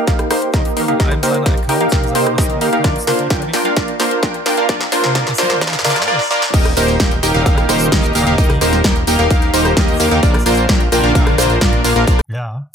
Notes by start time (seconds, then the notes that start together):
0.07 A#3 D#4 G4 A#4 F5, kick, snare, closed hi-hat
0.19 cross-stick, closed hi-hat
0.31 A#3 D#4 G4 A#4 C5, cross-stick, open hi-hat
0.42 closed hi-hat
0.54 A#3 D#4 G4 A#4 D#5, kick, snare, closed hi-hat
0.65 closed hi-hat
0.77 A#3 D#4 G4 A#4 F5, open hi-hat
0.88 A#3 D#4 G4 A#4 F5, closed hi-hat
1.00 A#3 D#4 G4 A#4 D#5, kick, snare, closed hi-hat
1.11 cross-stick, closed hi-hat
1.23 A#3 D#4 G4 A#4 C5, open hi-hat
1.34 closed hi-hat
1.46 A#3 D#4 G4 A#4 G5, kick, snare, closed hi-hat
1.57 closed hi-hat
1.69 A#3 D#4 G4 A#4 G5, open hi-hat
1.80 A#3 D#4 G4 A#4 F5, closed hi-hat
1.92 A#3 D#4 G4 A#4 F5, kick, snare, closed hi-hat
2.04 closed hi-hat
2.15 A#3 D#4 G4 A#4 C5, open hi-hat
2.27 cross-stick, closed hi-hat
2.38 A#3 D#4 G4 A#4 D#5, kick, snare, closed hi-hat
2.50 closed hi-hat
2.61 A#3 D#4 G4 A#4 F5, open hi-hat
2.73 A#3 D#4 G4 A#4 F5, closed hi-hat
2.84 A#3 D4 F4 A#4 D5, kick, snare, closed hi-hat
2.96 closed hi-hat
3.07 A#3 D4 F4 A#4 C5, snare, open hi-hat
3.19 closed hi-hat
3.30 A#3 D4 F4 A#4 G5, kick, snare, closed hi-hat
3.42 closed hi-hat
3.53 A#3 D4 F4 A#4 G5, snare, open hi-hat
3.65 A#3 D4 F4 A#4 F5, closed hi-hat
3.77 A#3 D4 A#4 D5, kick, snare, closed hi-hat
3.88 closed hi-hat
4.00 A#3 D4 F4 A#4 C5, snare, open hi-hat
4.11 closed hi-hat
4.23 A#3 D4 F4 A#4 G5, kick, snare, closed hi-hat
4.34 closed hi-hat
4.46 A#3 D4 F4 A#4 G5, snare, open hi-hat
4.57 A#3 D4 F4 A#4 F5, closed hi-hat
4.69 A#3 D4 F4 A#4 D5, kick, snare, closed hi-hat
4.81 snare, closed hi-hat
4.92 A#3 D4 F4 A#4 C5, snare, open hi-hat
5.04 snare, closed hi-hat
5.15 A#3 D4 F4 A#4 D5, kick, snare, closed hi-hat
5.27 snare, closed hi-hat
5.38 A#3 D4 F4 A#4 C5, snare, open hi-hat
5.50 snare, closed hi-hat
5.61 A#3 D4 F4 A#4 D5, kick, snare, closed hi-hat
5.67 snare
5.73 snare, closed hi-hat
5.79 snare
5.84 A#3 D4 F4 A#4 D5, snare, open hi-hat
5.90 snare
5.96 snare, closed hi-hat
6.02 snare
6.08 A#3 D4 F4 A#4 D5
6.19 snare
6.31 A#3 D4 F4 A#4 D5, snare
6.42 snare
6.54 D#1 A#3 D#4 G4 A#4 D#5, kick, closed hi-hat, crash, tambourine
6.65 cross-stick, closed hi-hat, tambourine
6.77 D#1 A#3 D#4 G4 A#4 C5, open hi-hat, tambourine
6.88 closed hi-hat, tambourine
7.00 D#1 A#3 D#4 G4 A#4 G5, kick, snare, closed hi-hat, tambourine
7.11 closed hi-hat, tambourine
7.23 D#1 A#3 D#4 G4 A#4 G5, open hi-hat, tambourine
7.34 D#1 A#3 D#4 G4 A#4 F5, closed hi-hat, tambourine
7.46 D#1 A#3 D#4 G4 A#4 F5, kick, closed hi-hat, tambourine
7.58 cross-stick, closed hi-hat, tambourine
7.69 D#1 A#3 D#4 G4 A#4 C5, cross-stick, open hi-hat, tambourine
7.81 closed hi-hat, tambourine
7.92 D#1 A#3 D#4 G4 A#4 D#5, kick, snare, closed hi-hat, tambourine
8.04 closed hi-hat, tambourine
8.15 D#1 A#3 D#4 G4 A#4 F5, open hi-hat, tambourine
8.26 D#1 A#3 D#4 G4 A#4 F5, closed hi-hat, tambourine
8.38 D#1 A#3 D#4 G4 A#4 D#5, kick, closed hi-hat, tambourine
8.50 cross-stick, closed hi-hat, tambourine
8.61 D#1 A#3 D#4 G4 A#4 C5, open hi-hat, tambourine
8.73 snare, closed hi-hat, tambourine
8.84 D#1 A#3 D#4 G4 A#4 G5, kick, snare, closed hi-hat, tambourine
8.96 closed hi-hat, tambourine
9.07 D#1 A#3 D#4 G4 A#4 G5, open hi-hat, tambourine
9.19 D#1 A#3 D#4 G4 A#4 F5, closed hi-hat, tambourine
9.30 D#1 A#3 D#4 G4 A#4 F5, kick, closed hi-hat, tambourine
9.42 closed hi-hat, tambourine
9.53 D#1 A#3 D#4 G4 A#4 C5, open hi-hat, tambourine
9.65 cross-stick, closed hi-hat, tambourine
9.77 D#2 A#3 D#4 G4 A#4 D#5, kick, snare, closed hi-hat, tambourine
9.88 closed hi-hat, tambourine
10.00 D#2 A#3 D#4 G4 A#4 F5, open hi-hat, tambourine
10.11 D#2 A#3 D#4 G4 A#4 F5, closed hi-hat, tambourine
10.23 A#1 A#3 D4 F4 A#4 D5, kick, closed hi-hat, tambourine
10.34 cross-stick, closed hi-hat, tambourine
10.46 A#1 A#3 D4 F4 A#4 C5, open hi-hat, tambourine
10.57 closed hi-hat, tambourine
10.69 A#1 A#3 D4 F4 A#4 G5, kick, snare, closed hi-hat, tambourine
10.80 closed hi-hat, tambourine
10.92 A#1 A#3 D4 F4 A#4 G5, open hi-hat, tambourine
11.03 A#1 A#3 D4 F4 A#4 F5, closed hi-hat, tambourine
11.15 A#1 A#3 D4 F4 A#4 F5, kick, closed hi-hat, tambourine
11.27 cross-stick, closed hi-hat, tambourine
11.38 A#1 A#3 D4 F4 A#4 C5, cross-stick, open hi-hat, tambourine
11.50 closed hi-hat, tambourine
11.61 A#1 A#3 D4 F4 A#4 D5, kick, snare, closed hi-hat, tambourine
11.73 closed hi-hat, tambourine
11.84 A#1 A#3 D4 F4 A#4 F5, open hi-hat, tambourine
11.96 A#1 A#3 D4 F4 A#4 F5, closed hi-hat, tambourine
12.07 A#1 D4 F4 A#4 D5, kick, closed hi-hat, tambourine